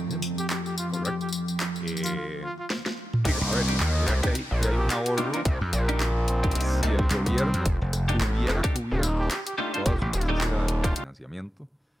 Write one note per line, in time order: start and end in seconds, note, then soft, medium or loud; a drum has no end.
0.00 2.15 F2 medium
0.00 2.15 A3 medium
0.00 2.15 C4 medium
0.00 2.15 D4 medium
0.00 2.15 D#4 medium
0.00 2.15 G4 medium
0.11 tambourine soft
0.22 tambourine medium
0.38 0.48 G4 medium
0.38 tambourine soft
0.50 0.60 G4 medium
0.50 clap loud
0.50 tambourine soft
0.65 0.73 G4 medium
0.65 tambourine soft
0.78 0.88 F4 medium
0.78 tambourine medium
0.93 1.01 F4 medium
0.93 tambourine soft
1.05 1.15 G4 medium
1.05 tambourine soft
1.21 1.28 G4 medium
1.21 tambourine soft
1.29 tambourine soft
1.33 tambourine medium
1.48 tambourine soft
1.60 clap loud
1.60 tambourine soft
1.76 tambourine soft
1.88 tambourine soft
1.97 tambourine soft
2.03 2.11 F4 medium
2.03 tambourine soft
2.06 tambourine medium
2.16 2.25 F4 medium
2.43 2.53 F4 medium
2.59 2.66 F4 medium
2.70 snare medium
2.86 snare medium
3.13 mid tom medium
3.25 3.38 C2 loud
3.25 3.62 A#3 loud
3.25 3.62 D4 medium
3.25 3.62 D#4 medium
3.25 3.62 G4 loud
3.25 kick loud
3.25 closed hi-hat medium
3.25 crash loud
3.25 downlifter medium
3.41 3.78 C2 loud
3.53 cross-stick soft
3.53 closed hi-hat medium
3.68 3.75 A#3 medium
3.68 3.75 D4 medium
3.68 3.75 D#4 medium
3.68 3.75 G4 medium
3.68 closed hi-hat soft
3.80 4.06 D#2 loud
3.80 clap loud
4.08 4.21 C2 loud
4.08 clap medium
4.08 closed hi-hat medium
4.23 4.34 A#3 medium
4.23 4.34 D4 medium
4.23 4.34 D#4 medium
4.23 4.35 G4 loud
4.23 kick loud
4.23 closed hi-hat medium
4.35 closed hi-hat medium
4.51 4.88 A#1 loud
4.63 closed hi-hat medium
4.63 tambourine medium
4.79 4.88 G4 medium
4.90 5.00 G4 medium
4.90 clap loud
4.90 closed hi-hat medium
5.06 5.13 G4 medium
5.06 closed hi-hat medium
5.17 5.31 A#3 medium
5.17 5.31 D4 medium
5.17 5.31 D#4 medium
5.17 5.28 F4 medium
5.17 5.31 G4 medium
5.17 closed hi-hat medium
5.33 5.41 A#3 medium
5.33 5.40 D4 medium
5.33 5.40 D#4 medium
5.33 5.41 F4 medium
5.33 5.40 A#4 medium
5.33 closed hi-hat soft
5.45 5.59 C2 loud
5.45 kick loud
5.45 closed hi-hat medium
5.61 5.71 F2 loud
5.73 6.54 A#1 loud
5.73 cross-stick soft
5.73 closed hi-hat medium
5.73 tambourine medium
5.88 6.00 A#3 medium
5.88 6.00 D4 medium
5.88 6.00 D#4 medium
5.88 6.00 G4 medium
5.88 closed hi-hat soft
6.00 clap loud
6.28 6.83 C4 loud
6.28 closed hi-hat medium
6.43 6.80 A#3 medium
6.43 6.80 D4 medium
6.43 6.80 D#4 medium
6.43 6.80 G4 medium
6.43 kick loud
6.43 closed hi-hat soft
6.51 6.81 C2 loud
6.51 closed hi-hat medium
6.55 closed hi-hat medium
6.61 closed hi-hat medium
6.83 7.09 C2 loud
6.83 6.92 A#3 medium
6.83 6.92 D4 medium
6.83 6.92 D#4 medium
6.83 6.92 A4 medium
6.83 closed hi-hat medium
6.83 tambourine medium
6.99 7.06 C4 medium
6.99 kick loud
7.10 7.51 C2 loud
7.10 7.21 C4 medium
7.10 clap loud
7.10 closed hi-hat medium
7.26 7.66 C4 loud
7.26 kick medium
7.26 cross-stick medium
7.26 closed hi-hat medium
7.38 closed hi-hat medium
7.54 7.64 F2 loud
7.54 closed hi-hat soft
7.66 7.79 F1 loud
7.66 kick loud
7.66 closed hi-hat medium
7.81 8.19 F1 loud
7.93 cross-stick soft
7.93 closed hi-hat medium
7.93 tambourine medium
8.08 8.16 A3 medium
8.08 8.16 D4 medium
8.08 8.16 D#4 medium
8.08 8.16 G4 medium
8.08 closed hi-hat soft
8.21 8.46 A1 loud
8.21 clap loud
8.48 8.61 F1 loud
8.48 clap medium
8.63 8.75 A3 medium
8.63 8.75 D4 medium
8.63 8.75 D#4 medium
8.63 8.75 G4 loud
8.63 kick loud
8.63 closed hi-hat medium
8.76 closed hi-hat medium
8.91 9.29 D#1 loud
9.03 closed hi-hat medium
9.03 tambourine medium
9.19 9.28 G4 medium
9.31 9.41 G4 medium
9.31 clap loud
9.31 closed hi-hat medium
9.47 9.54 G4 medium
9.47 closed hi-hat medium
9.58 9.72 A3 medium
9.58 9.72 D4 medium
9.58 9.72 D#4 medium
9.58 9.68 F4 medium
9.58 9.72 G4 loud
9.74 9.81 A3 medium
9.74 9.81 D4 medium
9.74 9.81 D#4 medium
9.74 9.81 F4 medium
9.74 9.81 C5 medium
9.74 closed hi-hat soft
9.86 9.99 F1 loud
9.86 9.96 G4 medium
9.86 kick loud
9.86 closed hi-hat medium
10.01 10.11 A1 loud
10.01 10.09 G4 medium
10.13 10.94 D#1 medium
10.13 cross-stick soft
10.13 closed hi-hat medium
10.13 tambourine medium
10.21 closed hi-hat soft
10.29 10.40 A3 medium
10.29 10.40 D4 medium
10.29 10.40 D#4 medium
10.29 10.40 G4 medium
10.41 clap loud
10.68 closed hi-hat medium
10.84 11.04 A3 medium
10.84 11.04 D4 medium
10.84 11.04 D#4 medium
10.84 10.91 F4 medium
10.84 11.04 G4 medium
10.84 kick loud
10.84 closed hi-hat medium
10.96 11.04 F4 medium
10.96 closed hi-hat medium